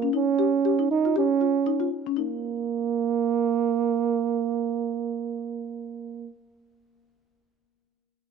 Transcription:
0.02 0.10 C#4 medium
0.13 0.87 C#4 loud
0.13 0.21 D#4 medium
0.39 0.47 G4 medium
0.65 0.73 G4 medium
0.79 0.87 D#4 medium
0.91 1.14 D#4 loud
1.05 1.13 F4 medium
1.16 1.89 C#4 loud
1.16 1.24 G4 medium
1.41 1.49 F4 medium
1.66 1.74 D#4 medium
1.80 1.88 F4 medium
2.07 2.15 C#4 medium
2.17 6.28 A#3 medium
2.17 2.25 D#4 medium

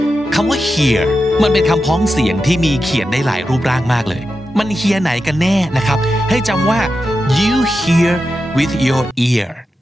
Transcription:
0.00 0.20 D2 medium
0.00 0.22 D4 medium
0.00 0.79 D4 medium
0.00 0.08 F#4 medium
0.00 0.08 B4 medium
0.00 0.23 D6 medium
0.25 0.72 D2 medium
0.25 0.34 E4 medium
0.25 0.52 E4 medium
0.25 0.34 G#4 medium
0.25 0.33 B4 medium
0.25 0.52 E6 medium
0.52 0.60 E4 medium
0.52 0.60 G#4 medium
0.52 0.79 G#4 medium
0.52 0.61 B4 medium
0.52 0.79 G#6 medium
0.77 1.25 C#2 medium
0.77 0.86 E4 medium
0.77 1.04 E4 medium
0.77 0.86 A4 medium
0.77 1.82 A4 loud
0.77 0.85 C#5 medium
0.77 1.83 A6 loud
1.03 1.12 E4 medium
1.03 1.29 F#4 medium
1.03 1.11 A4 medium
1.03 1.12 C#5 medium
1.30 1.79 C#2 medium
1.30 1.39 E4 medium
1.30 1.57 F#4 medium
1.30 1.38 A4 medium
1.30 1.40 C#5 medium
1.57 1.84 E4 medium
1.57 1.65 E4 medium
1.57 1.65 A4 medium
1.57 1.66 C#5 medium
1.84 2.31 D2 medium
1.84 2.36 A3 medium
1.84 2.37 F#4 medium
1.84 1.92 F#4 medium
1.84 1.92 A4 medium
1.84 1.92 C#5 medium
1.84 2.36 A5 medium
2.10 2.19 F#4 medium
2.10 2.19 A4 medium
2.10 2.18 C#5 medium
2.37 2.84 B1 medium
2.37 2.90 F#3 medium
2.37 2.63 D4 medium
2.37 2.46 F#4 medium
2.37 2.46 B4 medium
2.37 2.45 D5 medium
2.37 2.91 F#5 medium
2.63 2.90 E4 medium
2.63 2.72 F#4 soft
2.63 2.73 B4 medium
2.63 2.72 D5 soft
2.89 3.38 E2 medium
2.89 3.17 B3 medium
2.89 2.98 E4 soft
2.89 3.44 F#4 medium
2.89 2.98 C#5 soft
2.89 2.97 E5 soft
2.89 3.18 B5 medium
3.17 3.45 A3 medium
3.17 3.26 E4 soft
3.17 3.26 C#5 soft
3.17 3.25 E5 soft
3.17 3.46 A5 medium
3.43 3.94 E2 medium
3.43 3.73 G#3 medium
3.43 4.01 E4 medium
3.43 3.53 E4 soft
3.43 3.53 D5 soft
3.43 3.51 E5 soft
3.43 3.73 G#5 medium
3.73 4.00 F#3 medium
3.73 3.81 E4 soft
3.73 3.81 D5 soft
3.73 3.81 E5 soft
3.73 4.00 F#5 medium
3.99 4.50 A1 medium
3.99 4.55 G#3 medium
3.99 5.39 C#4 soft
3.99 4.09 E4 soft
3.99 4.08 C#5 soft
3.99 4.08 E5 soft
3.99 4.56 G#5 medium
4.28 4.37 E4 soft
4.28 4.37 C#5 soft
4.28 4.36 E5 soft
4.55 5.06 A1 medium
4.55 5.12 A3 medium
4.55 4.65 E4 soft
4.55 4.65 C#5 soft
4.55 4.64 E5 soft
4.55 5.12 A5 soft
4.84 4.93 E4 soft
4.84 4.94 C#5 soft
4.84 4.92 E5 soft
5.12 5.64 A1 medium
5.12 5.21 E4 soft
5.12 5.22 C#5 soft
5.12 5.20 E5 soft
5.41 5.70 E4 medium
5.41 5.51 C#5 soft
5.41 5.49 E5 medium
5.70 6.48 A1 medium
5.70 6.48 A2 medium
5.70 6.47 A3 medium
5.70 6.53 A4 medium
5.70 6.47 A4 medium
5.70 6.48 A4 medium
5.70 6.52 A4 medium
5.70 6.48 A5 medium
5.70 6.50 A5 medium
6.50 6.78 C#2 medium
6.50 6.78 C#3 medium
6.50 6.77 C#4 medium
6.50 6.80 C#5 medium
6.50 6.78 C#5 medium
6.50 6.77 C#6 medium
6.77 7.04 B1 medium
6.77 7.04 B2 medium
6.77 7.04 B3 medium
6.77 7.04 B4 medium
6.77 6.87 B4 medium
6.77 7.06 B4 medium
6.77 6.84 B5 medium
6.77 6.87 B5 medium
7.04 7.31 A1 medium
7.04 7.30 A2 medium
7.04 7.31 A3 medium
7.04 7.29 A4 medium
7.04 7.31 A4 medium
7.04 7.30 A4 medium
7.04 7.30 A5 medium
7.29 7.82 G#1 medium
7.29 7.82 G#2 medium
7.29 7.82 G#3 medium
7.29 7.84 G#4 medium
7.29 7.81 G#4 medium
7.29 7.83 G#4 medium
7.29 7.81 G#5 medium
7.29 7.82 G#5 medium
7.82 8.60 E1 medium
7.82 8.60 E2 medium
7.82 8.60 E3 medium
7.82 8.63 E4 medium
7.82 8.62 E4 medium
7.82 8.61 E4 medium
7.82 8.63 E4 medium
7.82 8.60 E5 medium
7.82 8.64 E5 medium
8.61 8.89 C#2 medium
8.61 8.89 C#3 medium
8.61 8.88 C#4 medium
8.61 8.89 C#4 medium
8.61 8.89 C#5 medium
8.87 9.11 F#1 medium
8.87 9.11 F#2 medium
8.87 9.06 A3 medium
8.87 9.11 A3 medium
8.87 9.06 C#4 medium
8.87 9.11 F#4 medium
8.87 9.11 A4 medium
8.87 9.00 A4 medium
8.87 9.01 C#5 medium
8.87 9.11 F#5 medium
8.87 8.96 A6 medium

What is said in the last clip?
คำว่า hear มันเป็นคำพ้องเสียงที่มีเขียนได้หลายรูปร่างมากเลยมันเฮียไหนกันแน่นะครับให้จำว่า you hear with your ear